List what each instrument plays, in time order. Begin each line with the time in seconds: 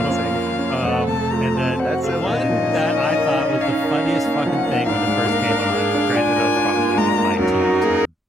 Already playing: grand piano F2 F3 A#3, viola A#3, cello F4, violin F5
0.10 grand piano C#4
0.34 grand piano A#4
0.59 grand piano C#4
0.83 grand piano F2, viola A3, cello A4, violin F#5
1.08 grand piano C3, violin A5
1.31 grand piano A3, cello F4, violin A#5
1.56 grand piano C4, violin A5
1.79 cello F#4, grand piano C5, violin F#5
2.04 grand piano A4, violin F5
2.25 grand piano A#2, viola C#4, cello D#4, violin D#5
2.49 grand piano F3
2.72 grand piano A#3
2.94 grand piano C#4
3.17 grand piano A#4
3.39 grand piano C#4
3.61 grand piano C#5, violin F5
3.83 grand piano A#4
4.05 grand piano C#4
4.25 grand piano A#3
4.46 grand piano F3, violin F#5
4.66 grand piano A#3
4.86 grand piano G#2, viola D4, cello D4, violin F5
5.07 grand piano G#3
5.28 grand piano A#3, cello A#4
5.50 grand piano D4
5.73 cello G#4, grand piano A#4
5.95 grand piano D4
6.15 cello F4, grand piano D5, violin G#5
6.36 grand piano A#4
6.57 grand piano D4
6.77 grand piano A#3
6.97 grand piano G#3, violin A#5
7.18 grand piano A#3
7.39 grand piano F#2, viola D#4, cello F#4, violin A#4
7.61 grand piano F#3
7.83 grand piano A#3, cello G#4